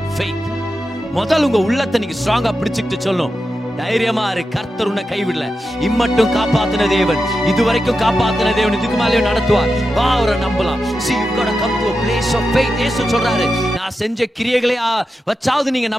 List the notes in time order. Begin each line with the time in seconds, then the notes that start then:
Already playing: G1 G2 G3 E4 E5
0.00 E4
0.50 B3 G4
1.04 F#1 F#2 C#4 E4 C#5
1.59 A#3 F#4
2.16 B1 B2 F#3 C#4 D4 C#5
2.74 B3 F#4
3.32 F#3 B3 D4 B4
3.93 B3 F#4
4.53 F#3 D4 G5
5.11 B3 F#4
5.65 B1 B3 D4 F#4 B4 F#5
6.22 C#5
6.79 G3 D4 D5 B5
7.34 F#3
7.84 C#4 F#4 D5 A5
8.38 B3
8.87 G#3 B3 B4 D#5 G#5
9.39 F5
9.90 C#4 G#4 C#5
10.42 B3
10.93 G#3 D#4 F#4 G#4 B4 B5
11.47 F4
11.96 A#1 A#3 C#4 F#4 A#5
12.47 D4 G4
12.97 C#4 F#4 C#5 D6
13.50 F#4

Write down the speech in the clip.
ஃபெய்த் முதல் உங்க உள்ளத்தை நீங்க ஸ்ட்ராங்கா பிடிச்சிக்கிட்டு சொல்லணும். தைரியமா இரு. கர்த்தர் உன்னை கைவிடல. இம்மட்டும் காப்பாத்தின தேவன். இதுவரைக்கும் காப்பாத்தின தேவன். இதுக்கு மேலேயும் நடத்துவார். வா அவரை நம்பலாம். See you got come to place a place of சொல்றாரு நான் செஞ்ச கிரியைகளையா வச்சாவது நீங்க